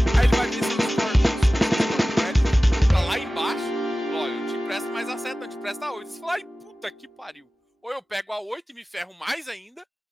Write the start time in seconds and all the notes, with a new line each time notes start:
Already playing: A3 C4 D4 G4
0.06 snare
0.14 kick, closed hi-hat
0.23 kick
0.32 snare, closed hi-hat
0.43 snare
0.52 closed hi-hat
0.61 snare
0.70 closed hi-hat
0.79 snare
0.89 closed hi-hat
0.98 snare
1.06 open hi-hat
1.15 kick
1.24 snare, closed hi-hat
1.43 kick, closed hi-hat
1.54 snare
1.61 snare, closed hi-hat
1.71 snare, closed hi-hat
1.80 snare, closed hi-hat
1.90 snare
1.99 snare, closed hi-hat
2.09 snare
2.17 snare, closed hi-hat
2.27 closed hi-hat
2.35 kick, closed hi-hat
2.45 snare
2.53 kick, closed hi-hat
2.63 kick, closed hi-hat
2.72 snare
2.82 kick, closed hi-hat
2.90 A#3 D4 F4 G4, kick, floor tom, china